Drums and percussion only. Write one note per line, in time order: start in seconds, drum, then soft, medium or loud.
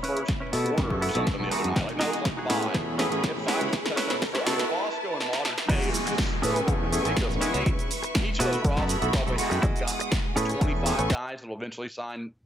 0.04 open hi-hat loud
0.17 closed hi-hat medium
0.28 kick loud
0.28 snare medium
0.28 closed hi-hat medium
0.53 open hi-hat loud
0.66 closed hi-hat medium
0.78 kick loud
0.78 snare medium
0.78 closed hi-hat medium
0.90 kick medium
1.02 open hi-hat loud
1.15 closed hi-hat medium
1.27 kick loud
1.27 snare medium
1.27 closed hi-hat medium
1.51 open hi-hat loud
1.64 closed hi-hat medium
1.76 kick loud
1.76 snare medium
1.76 closed hi-hat medium
1.89 closed hi-hat soft
2.01 snare medium
2.01 open hi-hat loud
2.13 closed hi-hat medium
2.25 kick loud
2.25 snare medium
2.25 closed hi-hat medium
2.50 snare medium
2.50 open hi-hat loud
2.63 closed hi-hat soft
2.74 kick loud
2.74 snare medium
2.74 closed hi-hat medium
2.99 snare medium
2.99 open hi-hat loud
3.12 closed hi-hat medium
3.24 kick loud
3.24 snare medium
3.24 closed hi-hat medium
3.48 snare medium
3.48 open hi-hat loud
3.61 closed hi-hat medium
3.73 kick loud
3.73 snare medium
3.73 closed hi-hat medium
3.86 snare medium
3.86 closed hi-hat soft
3.97 snare medium
3.97 open hi-hat loud
4.10 snare medium
4.10 closed hi-hat medium
4.22 kick loud
4.22 snare loud
4.22 closed hi-hat medium
4.35 snare medium
4.35 closed hi-hat soft
4.47 snare loud
4.47 open hi-hat loud
4.59 snare medium
4.59 closed hi-hat medium
5.20 snare medium
5.33 snare medium
5.45 snare medium
5.58 snare medium
5.69 kick loud
5.69 closed hi-hat medium
5.69 crash loud
5.69 shaker soft
5.82 closed hi-hat soft
5.82 shaker soft
5.94 open hi-hat loud
5.94 shaker medium
6.07 closed hi-hat medium
6.07 shaker soft
6.18 kick loud
6.18 snare loud
6.18 closed hi-hat medium
6.18 shaker soft
6.43 open hi-hat loud
6.43 shaker medium
6.56 closed hi-hat medium
6.56 shaker soft
6.68 kick loud
6.68 closed hi-hat medium
6.68 shaker soft
6.92 open hi-hat loud
6.92 shaker medium
7.05 closed hi-hat medium
7.05 shaker soft
7.17 kick loud
7.17 snare loud
7.17 closed hi-hat medium
7.17 shaker soft
7.30 shaker soft
7.41 open hi-hat loud
7.41 shaker medium
7.54 closed hi-hat medium
7.54 shaker soft
7.66 kick loud
7.66 closed hi-hat medium
7.66 shaker soft
7.79 closed hi-hat soft
7.79 shaker soft
7.91 open hi-hat loud
7.91 shaker medium
8.04 closed hi-hat medium
8.04 shaker soft
8.15 kick loud
8.15 snare loud
8.15 closed hi-hat medium
8.15 shaker soft
8.40 open hi-hat loud
8.40 shaker medium
8.53 closed hi-hat medium
8.53 shaker soft
8.65 kick loud
8.65 closed hi-hat medium
8.65 shaker soft
8.77 kick medium
8.77 snare soft
8.89 open hi-hat loud
8.89 shaker medium
9.02 closed hi-hat soft
9.02 shaker soft
9.13 kick loud
9.13 snare loud
9.13 closed hi-hat medium
9.13 shaker soft
9.27 shaker soft
9.38 open hi-hat loud
9.38 shaker medium
9.51 open hi-hat medium
9.51 shaker soft
9.63 kick loud
9.63 closed hi-hat medium
9.63 shaker soft
9.76 closed hi-hat soft
9.76 shaker soft
9.88 open hi-hat loud
9.88 shaker medium
10.00 closed hi-hat medium
10.00 shaker soft
10.12 kick loud
10.12 snare loud
10.12 closed hi-hat medium
10.12 shaker soft
10.37 open hi-hat loud
10.37 shaker medium
10.49 closed hi-hat medium
10.49 shaker soft
10.61 kick loud
10.61 closed hi-hat medium
10.61 shaker soft
10.86 open hi-hat loud
10.86 shaker medium
10.99 closed hi-hat soft
10.99 shaker soft
11.10 kick loud
11.10 snare loud
11.10 closed hi-hat medium
11.10 shaker soft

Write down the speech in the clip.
first quarter or something the other night. Like no, it was like five. He had five touchdowns in the first. I mean, Bosco and Mater Dei are just so ridiculous. I mean, they each of those rosters probably have got twenty five guys that will eventually sign.